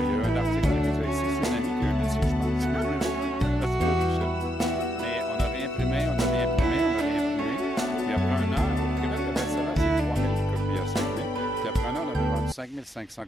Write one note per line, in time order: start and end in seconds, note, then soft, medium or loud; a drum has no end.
0.00 0.20 D2 medium
0.00 0.22 G3 medium
0.00 0.62 A3 medium
0.00 0.24 B3 medium
0.00 0.25 B3 loud
0.00 0.66 B3 medium
0.00 0.25 D4 medium
0.00 1.06 D4 medium
0.00 0.61 G4 medium
0.00 0.25 A4 medium
0.00 0.61 A4 medium
0.00 0.72 B4 medium
0.00 0.64 F#5 medium
0.00 0.23 G5 medium
0.00 0.61 B5 medium
0.05 shaker soft
0.23 0.60 A1 medium
0.23 0.44 G3 medium
0.23 0.45 B3 medium
0.23 0.44 D4 medium
0.23 0.66 E4 loud
0.23 0.43 A4 medium
0.23 0.72 G5 medium
0.23 shaker soft
0.44 0.64 B3 soft
0.44 0.65 D4 soft
0.44 0.64 A4 soft
0.44 shaker medium
0.62 1.79 D2 loud
0.62 1.03 D3 medium
0.62 1.02 F#3 medium
0.62 3.80 A3 medium
0.62 1.03 A3 medium
0.62 1.17 D4 medium
0.62 1.04 D4 loud
0.62 1.04 F#4 medium
0.62 3.78 A4 medium
0.62 1.17 C#5 medium
0.62 1.18 F#5 medium
0.62 3.79 F#5 medium
0.62 3.78 A5 medium
0.62 kick loud
0.62 shaker medium
0.84 shaker medium
1.03 1.23 F#3 medium
1.03 1.24 A3 medium
1.03 1.45 C#4 loud
1.03 1.22 C#4 medium
1.03 1.21 F#4 medium
1.03 1.81 C#5 soft
1.22 1.41 A3 soft
1.22 1.42 C#4 soft
1.22 1.42 F#4 medium
1.22 shaker soft
1.41 1.62 D3 medium
1.41 1.62 F#3 medium
1.41 1.63 A3 medium
1.41 2.05 B3 loud
1.41 1.63 C#4 medium
1.41 2.50 D4 medium
1.41 2.22 D4 medium
1.41 1.61 F#4 medium
1.41 2.51 C#5 medium
1.41 2.51 A5 medium
1.41 snare loud
1.41 shaker medium
1.62 1.82 A3 soft
1.62 1.83 C#4 medium
1.62 1.83 F#4 medium
1.62 shaker medium
1.81 2.19 C#2 medium
1.81 2.42 F#3 medium
1.81 2.42 A3 medium
1.81 2.42 C#4 medium
1.81 2.41 F#4 medium
1.81 3.00 C#5 medium
2.03 2.25 A3 medium
2.03 shaker medium
2.22 3.37 D2 loud
2.22 2.86 B3 loud
2.22 kick medium
2.22 shaker medium
2.42 2.61 A3 soft
2.42 2.62 C#4 soft
2.42 2.62 F#4 medium
2.42 shaker medium
2.61 2.82 F#3 medium
2.61 2.82 A3 medium
2.61 2.81 C#4 medium
2.61 2.79 F#4 medium
2.61 3.42 F#5 medium
2.80 3.00 A3 soft
2.80 3.00 C#4 medium
2.80 3.03 C#4 medium
2.80 3.01 F#4 medium
2.80 shaker medium
3.00 3.40 D3 medium
3.00 3.39 F#3 medium
3.00 3.40 A3 medium
3.00 3.41 C#4 medium
3.00 3.42 F#4 medium
3.00 3.89 C#5 medium
3.00 snare loud
3.00 shaker medium
3.04 3.44 C#4 loud
3.22 shaker soft
3.40 3.78 B1 loud
3.40 3.79 F#3 medium
3.40 3.79 A3 medium
3.40 3.80 C#4 medium
3.40 3.65 D4 medium
3.40 3.80 F#4 medium
3.40 5.79 F#5 medium
3.40 kick loud
3.40 shaker soft
3.61 4.42 F#4 loud
3.61 shaker medium
3.79 5.75 E2 loud
3.79 4.20 E3 medium
3.79 4.17 G3 medium
3.79 4.35 G3 medium
3.79 6.58 G3 medium
3.79 6.56 G3 medium
3.79 4.19 B3 medium
3.79 4.34 E4 medium
3.79 4.19 E4 medium
3.79 4.20 F#4 medium
3.79 10.13 F#5 medium
3.79 4.36 F#5 medium
3.79 6.57 E6 medium
3.79 shaker medium
4.01 shaker medium
4.18 4.39 G3 medium
4.18 4.40 B3 medium
4.18 4.39 E4 medium
4.18 4.38 F#4 medium
4.18 4.98 B4 medium
4.39 4.59 B3 soft
4.39 4.59 E4 soft
4.39 4.60 F#4 soft
4.39 shaker medium
4.59 4.80 E3 medium
4.59 4.80 G3 medium
4.59 4.79 B3 medium
4.59 5.68 E4 medium
4.59 4.78 E4 medium
4.59 5.39 F#4 medium
4.59 4.77 F#4 medium
4.59 5.68 G4 medium
4.59 5.68 F#5 loud
4.59 snare loud
4.59 shaker medium
4.78 4.97 B3 medium
4.78 4.98 E4 medium
4.78 4.99 F#4 medium
4.78 shaker medium
4.98 5.59 G3 medium
4.98 5.59 B3 medium
4.98 5.58 E4 medium
4.98 5.56 F#4 medium
4.98 6.17 B4 medium
4.98 shaker medium
5.20 shaker soft
5.39 8.57 F#4 medium
5.39 kick medium
5.39 shaker medium
5.58 5.77 B3 soft
5.58 5.78 E4 medium
5.58 5.79 F#4 medium
5.58 shaker medium
5.76 6.58 B1 medium
5.76 5.98 G3 medium
5.76 5.99 B3 medium
5.76 5.99 E4 medium
5.76 5.98 F#4 medium
5.76 8.96 F#5 medium
5.99 6.18 B3 medium
5.99 6.18 E4 medium
5.99 6.19 F#4 medium
5.99 snare soft
5.99 shaker medium
6.18 6.58 E3 loud
6.18 6.57 G3 medium
6.18 6.59 B3 loud
6.18 6.59 E4 medium
6.18 6.59 F#4 loud
6.18 6.67 B4 medium
6.18 snare loud
6.18 shaker medium
6.39 shaker soft
6.57 8.14 D2 loud
6.57 6.78 F#3 medium
6.57 6.98 A3 medium
6.57 6.79 A3 medium
6.57 6.78 C#4 medium
6.57 7.54 D4 medium
6.57 7.02 E4 loud
6.57 6.76 F#4 medium
6.57 10.13 A4 medium
6.57 7.54 C#5 medium
6.57 6.65 E5 medium
6.57 10.13 A5 loud
6.57 kick loud
6.66 7.58 F#5 medium
6.78 6.98 A3 soft
6.78 6.99 C#4 soft
6.78 6.98 F#4 soft
6.78 shaker medium
6.98 7.38 D3 medium
6.98 7.36 F#3 medium
6.98 7.77 A3 medium
6.98 7.37 A3 medium
6.98 7.40 D4 loud
6.98 7.39 F#4 medium
6.98 shaker medium
7.18 shaker medium
7.38 7.58 F#3 medium
7.38 7.58 A3 medium
7.38 7.81 C#4 medium
7.38 7.59 C#4 medium
7.38 7.57 F#4 medium
7.38 8.16 C#5 medium
7.58 7.78 A3 soft
7.58 7.78 C#4 medium
7.58 7.78 F#4 medium
7.58 shaker medium
7.77 7.98 D3 medium
7.77 7.98 F#3 medium
7.77 7.99 A3 medium
7.77 8.41 B3 loud
7.77 7.97 C#4 medium
7.77 8.85 D4 medium
7.77 8.57 D4 medium
7.77 7.95 F#4 medium
7.77 8.86 C#5 medium
7.77 8.86 F#5 medium
7.77 snare loud
7.77 shaker medium
7.97 8.16 A3 soft
7.97 8.17 C#4 medium
7.97 8.17 F#4 medium
7.97 shaker medium
8.16 8.54 F#2 loud
8.16 8.77 F#3 medium
8.16 8.77 A3 medium
8.16 8.77 C#4 medium
8.16 8.75 F#4 medium
8.16 9.35 C#5 medium
8.37 8.59 A3 medium
8.37 shaker medium
8.57 9.73 D2 loud
8.57 9.19 B3 loud
8.57 10.96 D4 medium
8.57 kick medium
8.57 shaker medium
8.76 8.95 A3 soft
8.76 8.96 C#4 medium
8.76 8.97 F#4 medium
8.76 shaker medium
8.95 9.16 F#3 medium
8.95 9.17 A3 medium
8.95 9.16 C#4 medium
8.95 9.15 F#4 medium
8.95 9.75 F#5 medium
9.16 9.35 A3 soft
9.16 9.37 C#4 soft
9.16 9.39 C#4 medium
9.16 9.35 F#4 medium
9.16 shaker medium
9.34 9.76 D3 medium
9.34 9.73 F#3 medium
9.34 9.74 A3 medium
9.34 9.77 D4 loud
9.34 9.76 F#4 medium
9.34 10.24 C#5 medium
9.34 snare loud
9.34 shaker medium
9.57 shaker soft
9.74 10.13 D2 loud
9.74 10.15 F#3 medium
9.74 10.15 A3 medium
9.74 10.16 C#4 medium
9.74 10.17 F#4 medium
9.74 10.24 F#5 medium
9.74 kick loud
9.78 10.01 E4 loud
9.97 10.78 D4 medium
9.97 shaker medium
10.15 12.11 G1 loud
10.15 10.54 G3 medium
10.15 10.95 A3 medium
10.15 10.70 B3 medium
10.15 10.55 B3 medium
10.15 10.56 D4 medium
10.15 10.70 A4 medium
10.15 10.57 A4 medium
10.15 12.52 A4 medium
10.15 12.52 G5 medium
10.15 10.71 G5 medium
10.15 12.52 B5 medium
10.15 shaker medium
10.36 shaker medium
10.55 10.76 G3 medium
10.55 10.76 B3 medium
10.55 10.75 D4 medium
10.55 10.74 A4 medium
10.55 11.34 B4 medium
10.55 shaker soft
10.75 10.95 B3 soft
10.75 10.95 D4 medium
10.75 10.96 A4 medium
10.75 shaker medium
10.95 11.16 G3 medium
10.95 12.04 B3 medium
10.95 11.16 B3 medium
10.95 11.76 D4 medium
10.95 11.15 D4 medium
10.95 12.04 A4 medium
10.95 11.13 A4 medium
10.95 11.03 C#5 medium
10.95 snare loud
10.95 shaker medium
11.04 12.08 D5 loud
11.14 11.35 B3 soft
11.14 11.36 D4 medium
11.14 11.35 A4 medium
11.14 shaker medium
11.35 11.95 G3 medium
11.35 11.96 B3 medium
11.35 11.96 D4 medium
11.35 11.94 A4 medium
11.35 12.52 B4 medium
11.56 shaker medium
11.75 12.52 D4 medium
11.75 kick medium
11.75 shaker medium
11.95 12.16 B3 medium
11.95 12.16 D4 medium
11.95 12.15 A4 medium
11.95 shaker medium
12.15 12.52 D2 loud
12.15 12.35 G3 medium
12.15 12.36 B3 medium
12.15 12.36 D4 medium
12.15 12.34 A4 medium
12.15 12.52 G5 medium
12.36 12.52 B3 soft
12.36 12.52 D4 medium
12.36 12.52 A4 medium
12.36 shaker medium